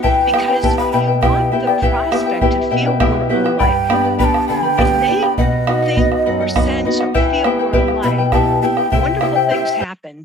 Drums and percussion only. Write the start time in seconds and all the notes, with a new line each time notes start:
0.04 bombo low
0.34 bombo rim
0.49 bombo rim
0.63 bombo low
0.78 bombo rim
1.23 bombo rim, bombo low
1.67 bombo rim
1.82 bombo rim, bombo low
1.97 bombo rim
2.12 bombo rim
2.41 bombo rim, bombo low
2.86 bombo rim
3.00 bombo rim, bombo low
3.16 bombo rim
3.31 bombo rim
3.46 bombo rim
3.60 bombo low
3.90 bombo rim
4.05 bombo rim
4.20 bombo low
4.34 bombo rim
4.79 bombo rim, bombo low
5.23 bombo rim
5.38 bombo low
5.67 bombo rim
5.82 bombo rim
5.97 bombo low
6.12 bombo rim
6.56 bombo rim, bombo low
7.01 bombo rim
7.15 bombo low
7.44 bombo rim
7.59 bombo rim
7.73 bombo low
7.88 bombo rim
8.32 bombo rim, bombo low
8.77 bombo rim
8.92 bombo low
9.21 bombo rim
9.80 bombo rim